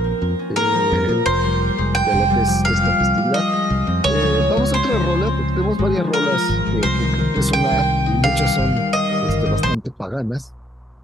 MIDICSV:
0, 0, Header, 1, 4, 480
1, 0, Start_track
1, 0, Tempo, 697674
1, 870, Time_signature, 4, 2, 24, 8
1, 6705, End_track
2, 0, Start_track
2, 0, Title_t, "Mandolin"
2, 0, Program_c, 0, 25
2, 0, Note_on_c, 0, 70, 88
2, 359, Note_off_c, 0, 70, 0
2, 386, Note_on_c, 0, 70, 100
2, 862, Note_off_c, 0, 70, 0
2, 865, Note_on_c, 0, 72, 104
2, 1340, Note_on_c, 0, 79, 106
2, 1362, Note_off_c, 0, 72, 0
2, 1820, Note_off_c, 0, 79, 0
2, 1822, Note_on_c, 0, 77, 105
2, 2299, Note_on_c, 0, 75, 93
2, 2321, Note_off_c, 0, 77, 0
2, 2777, Note_off_c, 0, 75, 0
2, 2780, Note_on_c, 0, 73, 100
2, 3238, Note_off_c, 0, 73, 0
2, 3260, Note_on_c, 0, 72, 94
2, 4198, Note_off_c, 0, 72, 0
2, 4220, Note_on_c, 0, 70, 87
2, 4678, Note_off_c, 0, 70, 0
2, 4697, Note_on_c, 0, 72, 99
2, 5183, Note_on_c, 0, 79, 103
2, 5198, Note_off_c, 0, 72, 0
2, 5663, Note_off_c, 0, 79, 0
2, 5666, Note_on_c, 0, 77, 101
2, 6144, Note_on_c, 0, 75, 98
2, 6163, Note_off_c, 0, 77, 0
2, 6600, Note_off_c, 0, 75, 0
2, 6627, Note_on_c, 0, 72, 95
2, 6705, Note_off_c, 0, 72, 0
2, 6705, End_track
3, 0, Start_track
3, 0, Title_t, "Harp"
3, 0, Program_c, 1, 46
3, 0, Note_on_c, 1, 53, 70
3, 0, Note_on_c, 1, 58, 69
3, 0, Note_on_c, 1, 61, 78
3, 28, Note_on_c, 1, 60, 75
3, 69, Note_off_c, 1, 61, 0
3, 270, Note_on_c, 1, 61, 76
3, 311, Note_off_c, 1, 60, 0
3, 383, Note_off_c, 1, 58, 0
3, 386, Note_on_c, 1, 58, 102
3, 500, Note_off_c, 1, 53, 0
3, 508, Note_on_c, 1, 53, 101
3, 736, Note_off_c, 1, 53, 0
3, 744, Note_on_c, 1, 53, 74
3, 905, Note_off_c, 1, 53, 0
3, 985, Note_on_c, 1, 55, 79
3, 1225, Note_on_c, 1, 56, 84
3, 1463, Note_on_c, 1, 60, 70
3, 1505, Note_off_c, 1, 61, 0
3, 1575, Note_off_c, 1, 55, 0
3, 1583, Note_on_c, 1, 55, 108
3, 1704, Note_on_c, 1, 53, 93
3, 1937, Note_off_c, 1, 53, 0
3, 1945, Note_on_c, 1, 53, 79
3, 2174, Note_off_c, 1, 55, 0
3, 2182, Note_on_c, 1, 55, 77
3, 2420, Note_off_c, 1, 56, 0
3, 2428, Note_on_c, 1, 56, 78
3, 2598, Note_off_c, 1, 58, 0
3, 2663, Note_off_c, 1, 60, 0
3, 2666, Note_on_c, 1, 60, 81
3, 2773, Note_off_c, 1, 56, 0
3, 2782, Note_on_c, 1, 56, 97
3, 2825, Note_off_c, 1, 53, 0
3, 2825, Note_off_c, 1, 55, 0
3, 2901, Note_on_c, 1, 53, 108
3, 3133, Note_off_c, 1, 53, 0
3, 3141, Note_on_c, 1, 53, 75
3, 3375, Note_off_c, 1, 56, 0
3, 3383, Note_on_c, 1, 56, 74
3, 3621, Note_off_c, 1, 60, 0
3, 3623, Note_on_c, 1, 60, 69
3, 3862, Note_on_c, 1, 61, 73
3, 3903, Note_off_c, 1, 60, 0
3, 3973, Note_off_c, 1, 56, 0
3, 3981, Note_on_c, 1, 56, 100
3, 4093, Note_off_c, 1, 53, 0
3, 4101, Note_on_c, 1, 53, 100
3, 4338, Note_off_c, 1, 53, 0
3, 4346, Note_on_c, 1, 53, 76
3, 4581, Note_off_c, 1, 56, 0
3, 4589, Note_on_c, 1, 56, 72
3, 4745, Note_off_c, 1, 53, 0
3, 4745, Note_off_c, 1, 56, 0
3, 4829, Note_on_c, 1, 51, 83
3, 4937, Note_off_c, 1, 51, 0
3, 4945, Note_on_c, 1, 51, 102
3, 5068, Note_on_c, 1, 55, 76
3, 5307, Note_on_c, 1, 60, 71
3, 5348, Note_off_c, 1, 61, 0
3, 5547, Note_on_c, 1, 63, 72
3, 5660, Note_off_c, 1, 55, 0
3, 5668, Note_on_c, 1, 55, 102
3, 6019, Note_off_c, 1, 51, 0
3, 6027, Note_on_c, 1, 51, 73
3, 6065, Note_off_c, 1, 55, 0
3, 6138, Note_off_c, 1, 51, 0
3, 6146, Note_on_c, 1, 51, 101
3, 6268, Note_on_c, 1, 55, 75
3, 6503, Note_off_c, 1, 60, 0
3, 6506, Note_on_c, 1, 60, 72
3, 6665, Note_off_c, 1, 51, 0
3, 6665, Note_off_c, 1, 55, 0
3, 6705, Note_off_c, 1, 60, 0
3, 6705, Note_off_c, 1, 63, 0
3, 6705, End_track
4, 0, Start_track
4, 0, Title_t, "Fingered electric bass"
4, 0, Program_c, 2, 33
4, 0, Note_on_c, 2, 34, 74
4, 81, Note_off_c, 2, 34, 0
4, 149, Note_on_c, 2, 41, 78
4, 228, Note_off_c, 2, 41, 0
4, 630, Note_on_c, 2, 41, 96
4, 708, Note_off_c, 2, 41, 0
4, 744, Note_on_c, 2, 46, 97
4, 825, Note_off_c, 2, 46, 0
4, 866, Note_on_c, 2, 29, 101
4, 1161, Note_off_c, 2, 29, 0
4, 1229, Note_on_c, 2, 29, 101
4, 1385, Note_off_c, 2, 29, 0
4, 1465, Note_on_c, 2, 29, 81
4, 2000, Note_off_c, 2, 29, 0
4, 2063, Note_on_c, 2, 36, 85
4, 2145, Note_off_c, 2, 36, 0
4, 2547, Note_on_c, 2, 36, 94
4, 2627, Note_off_c, 2, 36, 0
4, 2664, Note_on_c, 2, 41, 88
4, 2745, Note_off_c, 2, 41, 0
4, 2781, Note_on_c, 2, 37, 102
4, 3079, Note_off_c, 2, 37, 0
4, 3143, Note_on_c, 2, 37, 100
4, 3303, Note_off_c, 2, 37, 0
4, 3385, Note_on_c, 2, 37, 84
4, 3921, Note_off_c, 2, 37, 0
4, 3982, Note_on_c, 2, 32, 86
4, 4064, Note_off_c, 2, 32, 0
4, 4466, Note_on_c, 2, 32, 93
4, 4546, Note_off_c, 2, 32, 0
4, 4586, Note_on_c, 2, 32, 85
4, 4666, Note_off_c, 2, 32, 0
4, 4705, Note_on_c, 2, 36, 98
4, 5000, Note_off_c, 2, 36, 0
4, 5065, Note_on_c, 2, 36, 93
4, 5224, Note_off_c, 2, 36, 0
4, 5307, Note_on_c, 2, 36, 85
4, 5842, Note_off_c, 2, 36, 0
4, 5907, Note_on_c, 2, 31, 83
4, 5986, Note_off_c, 2, 31, 0
4, 6387, Note_on_c, 2, 31, 95
4, 6467, Note_off_c, 2, 31, 0
4, 6509, Note_on_c, 2, 31, 91
4, 6588, Note_off_c, 2, 31, 0
4, 6629, Note_on_c, 2, 34, 98
4, 6705, Note_off_c, 2, 34, 0
4, 6705, End_track
0, 0, End_of_file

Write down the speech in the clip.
eh, de lo que es esta festividad. Eh, vamos a otra rola, porque tenemos varias rolas que, que, sonar y muchas son este, bastante paganas.